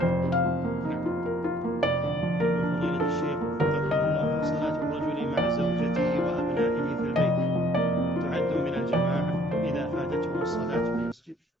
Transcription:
0.00 F1 F2 C5
0.24 C3
0.32 F5
0.45 F3
0.64 A#3
0.85 D#4
1.06 F4
1.26 A#4
1.44 F4
1.64 A#3
1.83 F1 F2 D5
2.03 D3
2.23 F3
2.40 A#3 A#4
2.63 D4
2.82 F4
3.00 D4 A4
3.22 F4
3.41 A#3
3.60 G1 G2 A#4
3.83 G3
3.91 D#5
4.04 D#3
4.23 A#3
4.42 D4
4.62 D#4
4.82 D4
5.01 D#4
5.20 A#3
5.37 A#1 A#2 D5
5.59 F3
5.79 A#3
5.96 D4 C5
6.18 F4
6.38 D4
6.57 A#3 A#4
6.79 D4
6.98 A#3
7.16 F1 F2 D#5
7.37 C3
7.55 F3
7.74 A#3 D5
7.97 C4
8.16 F4
8.34 A#4 C5
8.55 F4
8.76 A#3
8.93 F1 F2 D5
9.14 D3
9.34 F3
9.51 A3 C5
9.73 D4
9.93 F4
10.12 D4 A#4
10.34 F4
10.41 A4
10.52 A3
10.73 A#1 A#2 A#4
10.94 A#3

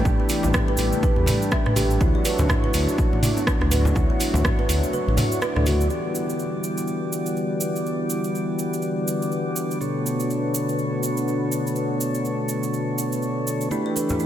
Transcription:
Already playing: E3 G3 A3 D4 G4
0.05 A1 D4 G4 B4, kick, muted conga, cabasa
0.20 B3
0.29 E4, open hi-hat, muted conga, cabasa
0.43 A1, low conga, cabasa
0.54 B3, kick, cross-stick, mid tom, cabasa
0.68 B4, muted conga
0.77 A1 E4, open hi-hat, cabasa
0.93 muted conga, high conga, cabasa
1.03 B4, kick, high conga, cabasa
1.16 E2, muted conga
1.26 mid tom, open hi-hat, high conga, cabasa
1.42 cabasa
1.51 E5, kick, cross-stick, muted conga, cabasa
1.66 A1 B4, cross-stick, mid tom, high conga
1.76 D4 G4 B4, open hi-hat, muted conga, high conga, cabasa
1.91 cabasa
2.00 D2 F#3 E4 F#4 C#5, kick, muted conga, cabasa
2.15 D5
2.25 B4, open hi-hat, muted conga, cabasa
2.38 D2, low conga, cabasa
2.49 E4, kick, cross-stick, mid tom, low conga, cabasa
2.64 B4, muted conga
2.74 D2 D4, open hi-hat, cabasa
2.88 muted conga, high conga, cabasa
2.98 kick, cabasa
3.13 A1, muted conga
3.23 E4 F#4 D5, mid tom, open hi-hat, high conga, cabasa
3.37 B3, cabasa
3.47 kick, cross-stick, muted conga, cabasa
3.61 D2 D4, cross-stick, high conga
3.71 B4, mid tom, open hi-hat, muted conga, cabasa
3.85 E4, high conga, low conga, cabasa
3.95 D2 E4 F#4 C#5, kick, muted conga, cabasa
4.10 B3
4.20 E4, open hi-hat, muted conga, cabasa
4.34 D2, low conga, cabasa
4.44 B3, kick, cross-stick, mid tom, low conga, cabasa
4.59 B4, muted conga
4.69 D2 E4, open hi-hat, cabasa
4.83 muted conga, high conga, cabasa
4.93 B4, high conga, cabasa
5.08 A1, muted conga
5.17 mid tom, open hi-hat, high conga, cabasa
5.32 cabasa
5.42 E4 F#4 B4 D5, cross-stick, muted conga, cabasa
5.56 D2 E4 F#4 A4 D5, cross-stick, mid tom, high conga
5.66 F#4, open hi-hat, muted conga, high conga, cabasa
5.81 B3, cabasa
5.90 D3 E3 G3 B3 E4 F#4 G4 B4 D5, cabasa
6.15 cabasa
6.30 cabasa
6.39 cabasa
6.64 cabasa
6.77 cabasa
6.88 cabasa
7.12 cabasa
7.26 cabasa
7.37 cabasa
7.60 cabasa
7.76 cabasa
7.86 cabasa
8.10 cabasa
8.24 cabasa
8.35 cabasa
8.59 cabasa
8.73 cabasa
8.82 cabasa
9.08 cabasa
9.22 cabasa
9.32 cabasa
9.56 cabasa
9.71 cabasa
9.81 B2 A3 B3 D4 F#4 A4 C#5, cabasa
10.06 cabasa
10.20 cabasa
10.30 cabasa
10.54 cabasa
10.69 cabasa
10.79 cabasa
11.03 cabasa
11.17 cabasa
11.28 cabasa
11.52 cabasa
11.67 cabasa
11.76 cabasa
12.00 cabasa
12.15 cabasa
12.25 cabasa
12.49 cabasa
12.63 cabasa
12.74 cabasa
12.98 cabasa
13.12 cabasa
13.22 cabasa
13.47 cabasa
13.61 cabasa
13.71 E3 A3 D4 E4 G4 A4 B4, muted conga, cabasa
13.86 D5
13.96 B4, muted conga, cabasa
14.09 low conga, cabasa
14.20 E4, cabasa

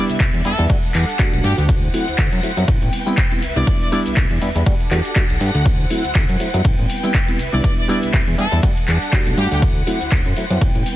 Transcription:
Already playing: G3 B3 D4 E4 B4 E5
0.09 C2, closed hi-hat, shaker
0.20 C2, kick, clap, closed hi-hat, ride, shaker
0.34 E2, closed hi-hat
0.45 E2 G3 B3 D4 E4 A4, open hi-hat, shaker
0.58 E2 G3 B3 D4 E4, closed hi-hat, shaker
0.69 G3 A3 D4 F#4 A4 F#5, kick, closed hi-hat, ride, shaker
0.84 closed hi-hat
0.95 E2, clap, open hi-hat, shaker
1.09 closed hi-hat, shaker
1.19 G3 A3 D4 F#4, kick, clap, closed hi-hat, ride, shaker
1.33 B1, closed hi-hat
1.44 G2 G4, open hi-hat, shaker
1.58 D2 G4, closed hi-hat, shaker
1.69 E4 C5 F#5, kick, closed hi-hat, ride, shaker
1.83 shaker
1.93 F#3 A3 C4 E4, open hi-hat, shaker
2.07 D2, closed hi-hat, shaker
2.18 D2, kick, clap, closed hi-hat, ride, shaker
2.32 F#2, closed hi-hat
2.43 F#3 A3 C4 E4, open hi-hat, shaker
2.57 F#2 G3 B3 C4 E4, closed hi-hat, shaker
2.68 A1 B4 G5, kick, closed hi-hat, ride, shaker
2.82 A1, closed hi-hat
2.93 open hi-hat, shaker
3.06 G3 B3 C4 E4, closed hi-hat, shaker
3.18 kick, clap, closed hi-hat, ride, shaker
3.31 G3 B3 C4 E4, closed hi-hat
3.42 C2 E5, open hi-hat, shaker
3.56 C2 G3 B3 D4 E4 D5, closed hi-hat, shaker
3.67 D5, kick, closed hi-hat, ride, shaker
3.81 D5, shaker
3.92 G3 B3 D4 E4 D5, open hi-hat, shaker
4.06 C2, closed hi-hat, shaker
4.17 C2, kick, clap, closed hi-hat, ride, shaker
4.31 E2, closed hi-hat
4.41 E2 G3 B3 D4 E4, open hi-hat, shaker
4.55 E2 G3 B3 D4 E4, closed hi-hat, shaker
4.66 G3 A3 D4 F#4 G4 A4 F#5, kick, closed hi-hat, ride, shaker
4.80 closed hi-hat
4.91 E2 G3 A3 D4 F#4, clap, open hi-hat, shaker
5.05 closed hi-hat, shaker
5.16 G3 A3 D4 F#4, kick, clap, closed hi-hat, ride, shaker
5.30 B1, closed hi-hat
5.41 G2, open hi-hat, shaker
5.55 D2, closed hi-hat, shaker
5.66 E4 C5, kick, closed hi-hat, ride, shaker
5.80 shaker
5.90 F#3 A3 C4 E4, open hi-hat, shaker
6.04 D2, closed hi-hat, shaker
6.15 D2, kick, clap, closed hi-hat, ride, shaker
6.29 F#2, closed hi-hat
6.40 F#3 A3 C4 E4, open hi-hat, shaker
6.54 F#2 G3 B3 C4 E4, closed hi-hat, shaker
6.65 A1 B4 G5, kick, closed hi-hat, ride, shaker
6.79 A1, closed hi-hat
6.90 open hi-hat, shaker
7.03 G3 B3 C4 E4, closed hi-hat, shaker
7.14 kick, clap, closed hi-hat, ride, shaker
7.28 G3 B3 C4 E4, closed hi-hat
7.39 C2 E5, open hi-hat, shaker
7.53 C2 G3 B3 D4 E4 D5, closed hi-hat, shaker
7.64 D5, kick, closed hi-hat, ride, shaker
7.78 D5, shaker
7.88 G3 B3 D4 E4 D5, open hi-hat, shaker
8.03 C2, closed hi-hat, shaker
8.14 C2, kick, clap, closed hi-hat, ride, shaker
8.28 E2, closed hi-hat
8.38 E2 G3 B3 D4 E4 A4, open hi-hat, shaker
8.52 E2 G3 B3 D4 E4, closed hi-hat, shaker
8.63 G3 A3 D4 F#4 A4 F#5, kick, closed hi-hat, ride, shaker
8.77 closed hi-hat
8.88 E2, clap, open hi-hat, shaker
9.02 closed hi-hat, shaker
9.12 G3 A3 D4 F#4, kick, clap, closed hi-hat, ride, shaker
9.27 B1, closed hi-hat
9.37 G2 G4, open hi-hat, shaker
9.51 D2 G4, closed hi-hat, shaker
9.62 E4 C5, kick, closed hi-hat, ride, shaker
9.77 shaker
9.87 F#3 A3 C4 E4, open hi-hat, shaker
10.01 D2, closed hi-hat, shaker
10.12 D2, kick, clap, closed hi-hat, ride, shaker
10.26 F#2, closed hi-hat
10.36 F#3 A3 C4 E4, open hi-hat, shaker
10.50 F#2 G3 B3 C4 E4, closed hi-hat, shaker
10.61 A1 B4 G5, kick, closed hi-hat, ride, shaker
10.75 A1, closed hi-hat
10.86 open hi-hat, shaker

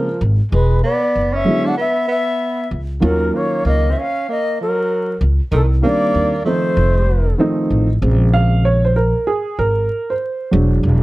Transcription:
Already playing: F3 A#4
0.21 G#1
0.52 E1 G#3 B4
0.83 B3 D5
1.15 F#1
1.33 C#4 E5
1.44 D3 F#3 G#3 B3 E4
1.65 D4 F#5
1.77 B3 E5
2.08 B3 E5
2.71 C#2
3.00 D#2 D#3 F#3 A#3 C#4 F4
3.05 A#4
3.34 A#3 C#5
3.65 C#2 A#3 D#5
3.90 C4 E5
3.97 C#4 F5
4.29 A#3 D#5
4.61 F#3 A#4
5.21 C#2
5.52 C2 D#3 A4
5.82 D#3 G3 A#3 C4 D4 D5
6.14 D#2
6.45 D#3 F3 A3 C4 D#4 C5
6.77 F1
7.38 D#3 F3 A3 C4 D#4
7.70 A1
8.01 A#1 C#3 G#3 C4
8.33 F5
8.65 C#5
8.85 C5
8.96 A#4
9.27 G#4
9.59 G#1 A#4
10.10 C5
10.51 E1 F#3 G#3 D4
10.83 E1

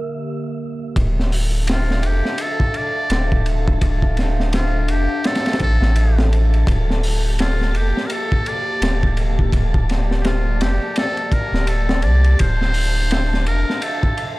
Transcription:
Already playing: D3 A#3 G4 A#4 E5
0.96 D1 D4 A4 E5 F5 A5, kick, ride
1.20 snare
1.32 open hi-hat
1.67 snare, ride
1.72 F4
1.91 snare
2.03 F1 G4, ride
2.25 snare
2.38 ride
2.42 A4
2.60 kick
2.74 D5, ride
3.10 D1, snare, ride
3.32 kick
3.46 ride
3.68 kick
3.81 D1, kick, ride
4.02 kick
4.17 snare, ride
4.40 snare
4.53 F4, snare, ride
4.88 F1 G4, ride
5.24 A4, snare, ride
5.35 snare, ride
5.46 snare, ride
5.53 snare, ride
5.59 A1 A4, kick, ride
5.81 A1, snare
5.96 ride
6.19 snare
6.33 ride
6.54 ride
6.67 D1 A#3 G4, kick, ride
6.90 snare
7.03 open hi-hat
7.39 F4, snare, ride
7.61 snare
7.74 F1 G4, ride
7.97 snare
8.07 A#4, ride
8.12 A4
8.32 kick
8.46 D5, ride
8.82 D1, snare, ride
9.03 kick
9.17 ride
9.39 kick
9.52 D1 D5, kick, ride
9.74 kick
9.89 snare, ride
10.11 snare
10.21 G4, ride
10.25 F4, snare
10.61 F1 G4, snare, ride
10.96 A4, snare, ride
11.17 ride
11.32 A#4, kick, ride
11.53 D1, snare
11.67 A4, ride
11.89 snare
12.02 C2 D5, ride
12.24 ride
12.39 D1 D4 C5 E5 F5 A5, kick, ride
12.62 snare
12.74 open hi-hat
13.11 snare, ride
13.34 snare
13.46 F1 A#4, ride
13.70 snare
13.82 A4, ride
14.03 kick
14.17 ride

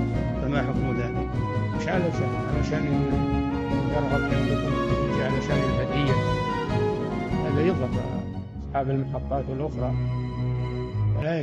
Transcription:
Already playing: G#3 F4 F5
0.13 B1 B2 F#3 B3 D#4 C#5 D#5, concert bass drum, snare
0.33 B1 B2 F#3 D#4 C#5 D#5
0.53 B1 B2 D#3 A#3 C#4 F#4 C#5 F#5, snare
0.73 B1 B2 B3 D#4 F#4 C#5 F#5, concert bass drum, snare
0.93 B1 B2 C#5
1.12 B1 B2 D#3 A#3 C#4 F#4 C#5 F#5
1.32 G#1 G#2 G#3 D#4 B4 D#5 B5, concert bass drum, snare
1.52 G#1 G#2 D#5, snare
1.72 G#1 G#2 D#3 C#4 D#4 A#4 D#5 A#5, snare
1.92 G#1 G#2 B2 B3 G#4 D#5 G#5, concert bass drum, snare
2.12 G#1 G#2 A#3 F#4 D#5 F#5
2.32 G#1 G#2 D#3 D#4 D#5
2.52 C#2 C#3 G#3 C#4 F4 F5, concert bass drum, snare
2.71 C#2 C#3 G#3 F4 F5
2.90 C#2 C#3 F3 B3 C#4 G#4 F5 G#5, snare
3.10 C#2 C#3 C#4 G#4 F5 G#5, concert bass drum, snare
3.30 C#2 C#3 F5
3.50 C#2 C#3 F3 C#4 A#4 F5 A#5
3.69 A#1 A#2 C#3 C#4 D#4 C#5, concert bass drum, snare, crash
3.89 A#1 A#2 C#4 C#5, snare
4.09 A#1 A#2 A#3 G#4 A#4 F5 F6, snare
4.29 A#1 A#2 F#4 C#5 D#5 D#6, concert bass drum, snare
4.49 A#1 A#2 C#5
4.68 A#1 A#2 F4 A#4 C#5 C#6
4.88 B1 B2 D#3 G#3 B3 D#5, concert bass drum, snare
5.08 B1 B2 D#4 B4 D#5 B5
5.28 B1 B2 D#4 B4 C#5 B5, snare
5.48 B1 B2 F#3 F#4 C#5 D#5 C#6, concert bass drum, snare
5.67 B1 B2 D#5
5.86 B1 B2 A#3 F#4 C#5 F#5
6.06 G#1 G#2 D#4 B4 D#5 B5, concert bass drum, snare
6.28 G#1 G#2 D#5, snare
6.47 G#1 G#2 C#4 A#4 B4 A#5, snare
6.68 G#1 G#2 B3 G#4 D#5 G#5, concert bass drum, snare
6.89 G#1 G#2 D#5
7.00 F#3 D#4 D#5
7.09 G#1 G#2 G#3 F4 B4 F5
7.29 F#1 F#2 C#3 A#3 F#4 F#5 A#5, concert bass drum, snare
7.50 F#1 F#2 A#5
7.70 F#1 F#2 F#5
7.91 F#1 F#2 A#5, concert bass drum, snare
8.12 F#1 F#2 A#5
8.32 F#1 F#2 F#5
8.52 C#2 D#3 F4
8.73 F4 D#5 G#5
9.13 C#2
9.33 F4 D#5 G#5
9.71 B1 B2 F#4 D#5 B5
9.93 F#4 D#5 B5
10.32 B1 B2
10.52 F#4 D#5 B5
10.91 G#1 G#2 D#3 B4
11.11 G#4 D#5 B5

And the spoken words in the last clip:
فما حكم ذلك؟ مش علشان علشان إن إنه يرغب عندكم ويجي علشان الهدية. هذا يضر أصحاب المحطات الأخرى. فلا